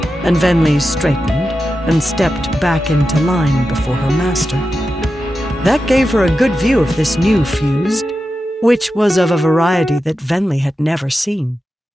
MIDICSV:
0, 0, Header, 1, 7, 480
1, 0, Start_track
1, 0, Tempo, 625000
1, 25, Time_signature, 4, 2, 24, 8
1, 7668, End_track
2, 0, Start_track
2, 0, Title_t, "Analog synth pad"
2, 0, Program_c, 0, 89
2, 0, Note_on_c, 0, 85, 65
2, 25, Note_on_c, 0, 71, 78
2, 26, Note_on_c, 0, 80, 68
2, 27, Note_on_c, 0, 88, 83
2, 1926, Note_off_c, 0, 71, 0
2, 1941, Note_on_c, 0, 57, 76
2, 3838, Note_off_c, 0, 85, 0
2, 3844, Note_off_c, 0, 57, 0
2, 3864, Note_on_c, 0, 71, 73
2, 3866, Note_on_c, 0, 85, 64
2, 5755, Note_off_c, 0, 80, 0
2, 5755, Note_off_c, 0, 88, 0
2, 5766, Note_off_c, 0, 71, 0
2, 5767, Note_off_c, 0, 85, 0
2, 7668, End_track
3, 0, Start_track
3, 0, Title_t, "Electric slide guitar"
3, 0, Program_c, 1, 29
3, 34, Note_on_c, 1, 73, 92
3, 992, Note_off_c, 1, 73, 0
3, 995, Note_on_c, 1, 76, 113
3, 1950, Note_off_c, 1, 76, 0
3, 1953, Note_on_c, 1, 74, 94
3, 2429, Note_off_c, 1, 74, 0
3, 2432, Note_on_c, 1, 73, 96
3, 3142, Note_on_c, 1, 66, 98
3, 3170, Note_off_c, 1, 73, 0
3, 3858, Note_on_c, 1, 68, 91
3, 3885, Note_off_c, 1, 66, 0
3, 4820, Note_on_c, 1, 71, 102
3, 4850, Note_off_c, 1, 68, 0
3, 5752, Note_off_c, 1, 71, 0
3, 5784, Note_on_c, 1, 68, 87
3, 6007, Note_off_c, 1, 68, 0
3, 6030, Note_on_c, 1, 69, 90
3, 6929, Note_off_c, 1, 69, 0
3, 6929, Note_on_c, 1, 68, 90
3, 6989, Note_on_c, 1, 66, 85
3, 7437, Note_off_c, 1, 68, 0
3, 7463, Note_off_c, 1, 66, 0
3, 7472, Note_on_c, 1, 66, 83
3, 7668, Note_off_c, 1, 66, 0
3, 7668, End_track
4, 0, Start_track
4, 0, Title_t, "Overdriven electric guitar"
4, 0, Program_c, 2, 29
4, 18, Note_on_c, 2, 57, 73
4, 28, Note_on_c, 2, 59, 76
4, 39, Note_on_c, 2, 64, 85
4, 48, Note_on_c, 2, 68, 86
4, 58, Note_on_c, 2, 73, 89
4, 975, Note_off_c, 2, 57, 0
4, 978, Note_on_c, 2, 57, 79
4, 979, Note_off_c, 2, 59, 0
4, 988, Note_on_c, 2, 59, 88
4, 997, Note_off_c, 2, 64, 0
4, 1000, Note_on_c, 2, 64, 81
4, 1001, Note_off_c, 2, 68, 0
4, 1006, Note_on_c, 2, 68, 80
4, 1011, Note_off_c, 2, 73, 0
4, 1015, Note_on_c, 2, 73, 76
4, 1931, Note_off_c, 2, 57, 0
4, 1934, Note_on_c, 2, 57, 80
4, 1947, Note_off_c, 2, 59, 0
4, 1957, Note_off_c, 2, 68, 0
4, 1962, Note_off_c, 2, 64, 0
4, 1966, Note_on_c, 2, 64, 79
4, 1973, Note_on_c, 2, 68, 87
4, 2891, Note_off_c, 2, 57, 0
4, 2900, Note_on_c, 2, 57, 80
4, 2916, Note_on_c, 2, 61, 82
4, 2923, Note_off_c, 2, 68, 0
4, 2924, Note_off_c, 2, 64, 0
4, 2927, Note_on_c, 2, 64, 77
4, 2940, Note_on_c, 2, 68, 85
4, 3703, Note_off_c, 2, 73, 0
4, 3847, Note_off_c, 2, 57, 0
4, 3856, Note_on_c, 2, 57, 85
4, 3864, Note_off_c, 2, 61, 0
4, 3867, Note_on_c, 2, 59, 80
4, 3876, Note_off_c, 2, 64, 0
4, 3879, Note_on_c, 2, 64, 80
4, 3888, Note_off_c, 2, 68, 0
4, 3891, Note_on_c, 2, 68, 100
4, 3896, Note_on_c, 2, 73, 96
4, 4822, Note_off_c, 2, 59, 0
4, 4823, Note_off_c, 2, 57, 0
4, 4824, Note_off_c, 2, 64, 0
4, 4826, Note_on_c, 2, 57, 79
4, 4828, Note_off_c, 2, 68, 0
4, 4831, Note_on_c, 2, 59, 74
4, 4833, Note_on_c, 2, 64, 80
4, 4838, Note_on_c, 2, 68, 80
4, 4845, Note_off_c, 2, 73, 0
4, 4848, Note_on_c, 2, 73, 83
4, 5532, Note_off_c, 2, 73, 0
4, 5535, Note_on_c, 2, 73, 56
4, 5539, Note_off_c, 2, 68, 0
4, 5548, Note_off_c, 2, 59, 0
4, 5549, Note_off_c, 2, 64, 0
4, 5549, Note_on_c, 2, 68, 52
4, 5561, Note_on_c, 2, 64, 52
4, 5572, Note_off_c, 2, 57, 0
4, 5780, Note_off_c, 2, 73, 0
4, 5787, Note_off_c, 2, 68, 0
4, 5793, Note_off_c, 2, 64, 0
4, 7668, End_track
5, 0, Start_track
5, 0, Title_t, "Clean electric guitar"
5, 0, Program_c, 3, 27
5, 0, Note_on_c, 3, 61, 61
5, 24, Note_on_c, 3, 52, 102
5, 263, Note_off_c, 3, 61, 0
5, 266, Note_on_c, 3, 61, 53
5, 507, Note_on_c, 3, 59, 49
5, 738, Note_off_c, 3, 61, 0
5, 741, Note_on_c, 3, 61, 66
5, 984, Note_on_c, 3, 68, 67
5, 1216, Note_off_c, 3, 59, 0
5, 1225, Note_on_c, 3, 59, 62
5, 1465, Note_off_c, 3, 68, 0
5, 1468, Note_on_c, 3, 66, 63
5, 1590, Note_off_c, 3, 66, 0
5, 1590, Note_on_c, 3, 68, 60
5, 1704, Note_off_c, 3, 61, 0
5, 1707, Note_on_c, 3, 61, 60
5, 1948, Note_off_c, 3, 52, 0
5, 1951, Note_on_c, 3, 52, 99
5, 1993, Note_off_c, 3, 59, 0
5, 1995, Note_off_c, 3, 68, 0
5, 2186, Note_off_c, 3, 61, 0
5, 2189, Note_on_c, 3, 61, 59
5, 2428, Note_on_c, 3, 57, 58
5, 2667, Note_off_c, 3, 61, 0
5, 2670, Note_on_c, 3, 61, 60
5, 2907, Note_on_c, 3, 68, 70
5, 3135, Note_off_c, 3, 57, 0
5, 3144, Note_on_c, 3, 57, 61
5, 3380, Note_off_c, 3, 68, 0
5, 3383, Note_on_c, 3, 68, 64
5, 3620, Note_off_c, 3, 61, 0
5, 3624, Note_on_c, 3, 61, 65
5, 3865, Note_off_c, 3, 52, 0
5, 3868, Note_on_c, 3, 52, 91
5, 3912, Note_off_c, 3, 57, 0
5, 4105, Note_off_c, 3, 61, 0
5, 4109, Note_on_c, 3, 61, 56
5, 4349, Note_on_c, 3, 59, 54
5, 4587, Note_off_c, 3, 61, 0
5, 4590, Note_on_c, 3, 61, 66
5, 4827, Note_off_c, 3, 68, 0
5, 4830, Note_on_c, 3, 68, 67
5, 5061, Note_off_c, 3, 59, 0
5, 5070, Note_on_c, 3, 59, 61
5, 5305, Note_off_c, 3, 68, 0
5, 5314, Note_on_c, 3, 68, 70
5, 5547, Note_off_c, 3, 61, 0
5, 5550, Note_on_c, 3, 61, 64
5, 5786, Note_off_c, 3, 52, 0
5, 5835, Note_off_c, 3, 59, 0
5, 5838, Note_off_c, 3, 68, 0
5, 6220, Note_off_c, 3, 61, 0
5, 7668, End_track
6, 0, Start_track
6, 0, Title_t, "Analog synth bass"
6, 0, Program_c, 4, 38
6, 21, Note_on_c, 4, 33, 101
6, 365, Note_off_c, 4, 33, 0
6, 379, Note_on_c, 4, 33, 112
6, 952, Note_off_c, 4, 33, 0
6, 979, Note_on_c, 4, 33, 88
6, 1671, Note_off_c, 4, 33, 0
6, 1698, Note_on_c, 4, 32, 91
6, 1930, Note_off_c, 4, 32, 0
6, 1942, Note_on_c, 4, 33, 98
6, 2285, Note_off_c, 4, 33, 0
6, 2301, Note_on_c, 4, 33, 100
6, 2873, Note_off_c, 4, 33, 0
6, 2900, Note_on_c, 4, 33, 108
6, 3832, Note_off_c, 4, 33, 0
6, 3863, Note_on_c, 4, 33, 119
6, 4206, Note_off_c, 4, 33, 0
6, 4218, Note_on_c, 4, 33, 103
6, 4791, Note_off_c, 4, 33, 0
6, 4819, Note_on_c, 4, 33, 101
6, 5511, Note_off_c, 4, 33, 0
6, 5541, Note_on_c, 4, 32, 85
6, 5771, Note_off_c, 4, 32, 0
6, 7668, End_track
7, 0, Start_track
7, 0, Title_t, "Drums"
7, 21, Note_on_c, 9, 43, 109
7, 21, Note_on_c, 9, 54, 68
7, 24, Note_on_c, 9, 36, 101
7, 98, Note_off_c, 9, 43, 0
7, 98, Note_off_c, 9, 54, 0
7, 101, Note_off_c, 9, 36, 0
7, 265, Note_on_c, 9, 54, 68
7, 342, Note_off_c, 9, 54, 0
7, 502, Note_on_c, 9, 38, 105
7, 502, Note_on_c, 9, 54, 88
7, 579, Note_off_c, 9, 38, 0
7, 579, Note_off_c, 9, 54, 0
7, 743, Note_on_c, 9, 43, 63
7, 743, Note_on_c, 9, 54, 65
7, 819, Note_off_c, 9, 43, 0
7, 819, Note_off_c, 9, 54, 0
7, 983, Note_on_c, 9, 36, 91
7, 1060, Note_off_c, 9, 36, 0
7, 1227, Note_on_c, 9, 54, 64
7, 1303, Note_off_c, 9, 54, 0
7, 1467, Note_on_c, 9, 54, 86
7, 1470, Note_on_c, 9, 38, 112
7, 1544, Note_off_c, 9, 54, 0
7, 1546, Note_off_c, 9, 38, 0
7, 1706, Note_on_c, 9, 43, 62
7, 1706, Note_on_c, 9, 54, 63
7, 1783, Note_off_c, 9, 43, 0
7, 1783, Note_off_c, 9, 54, 0
7, 1824, Note_on_c, 9, 43, 63
7, 1901, Note_off_c, 9, 43, 0
7, 1942, Note_on_c, 9, 43, 101
7, 1942, Note_on_c, 9, 54, 64
7, 1943, Note_on_c, 9, 36, 104
7, 2018, Note_off_c, 9, 43, 0
7, 2018, Note_off_c, 9, 54, 0
7, 2020, Note_off_c, 9, 36, 0
7, 2184, Note_on_c, 9, 54, 66
7, 2260, Note_off_c, 9, 54, 0
7, 2308, Note_on_c, 9, 43, 68
7, 2384, Note_off_c, 9, 43, 0
7, 2424, Note_on_c, 9, 38, 93
7, 2424, Note_on_c, 9, 54, 90
7, 2500, Note_off_c, 9, 54, 0
7, 2501, Note_off_c, 9, 38, 0
7, 2662, Note_on_c, 9, 43, 62
7, 2662, Note_on_c, 9, 54, 63
7, 2739, Note_off_c, 9, 43, 0
7, 2739, Note_off_c, 9, 54, 0
7, 2903, Note_on_c, 9, 36, 78
7, 2980, Note_off_c, 9, 36, 0
7, 3149, Note_on_c, 9, 54, 61
7, 3226, Note_off_c, 9, 54, 0
7, 3385, Note_on_c, 9, 54, 79
7, 3387, Note_on_c, 9, 38, 110
7, 3462, Note_off_c, 9, 54, 0
7, 3464, Note_off_c, 9, 38, 0
7, 3628, Note_on_c, 9, 43, 66
7, 3628, Note_on_c, 9, 54, 70
7, 3705, Note_off_c, 9, 43, 0
7, 3705, Note_off_c, 9, 54, 0
7, 3746, Note_on_c, 9, 43, 67
7, 3822, Note_off_c, 9, 43, 0
7, 3867, Note_on_c, 9, 36, 104
7, 3869, Note_on_c, 9, 43, 113
7, 3869, Note_on_c, 9, 54, 62
7, 3944, Note_off_c, 9, 36, 0
7, 3945, Note_off_c, 9, 43, 0
7, 3945, Note_off_c, 9, 54, 0
7, 4109, Note_on_c, 9, 54, 71
7, 4186, Note_off_c, 9, 54, 0
7, 4224, Note_on_c, 9, 43, 73
7, 4301, Note_off_c, 9, 43, 0
7, 4343, Note_on_c, 9, 54, 89
7, 4344, Note_on_c, 9, 38, 109
7, 4420, Note_off_c, 9, 38, 0
7, 4420, Note_off_c, 9, 54, 0
7, 4582, Note_on_c, 9, 43, 65
7, 4582, Note_on_c, 9, 54, 60
7, 4658, Note_off_c, 9, 43, 0
7, 4658, Note_off_c, 9, 54, 0
7, 4823, Note_on_c, 9, 36, 87
7, 4899, Note_off_c, 9, 36, 0
7, 5063, Note_on_c, 9, 54, 65
7, 5140, Note_off_c, 9, 54, 0
7, 5301, Note_on_c, 9, 54, 92
7, 5303, Note_on_c, 9, 38, 109
7, 5378, Note_off_c, 9, 54, 0
7, 5380, Note_off_c, 9, 38, 0
7, 5543, Note_on_c, 9, 43, 65
7, 5543, Note_on_c, 9, 54, 72
7, 5620, Note_off_c, 9, 43, 0
7, 5620, Note_off_c, 9, 54, 0
7, 5657, Note_on_c, 9, 43, 67
7, 5734, Note_off_c, 9, 43, 0
7, 5782, Note_on_c, 9, 49, 85
7, 5783, Note_on_c, 9, 36, 110
7, 5858, Note_off_c, 9, 49, 0
7, 5860, Note_off_c, 9, 36, 0
7, 7668, End_track
0, 0, End_of_file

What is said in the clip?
and Venli straightened and stepped back into line before her master. That gave her a good view of this new fused, which was of a variety that Venli had never seen.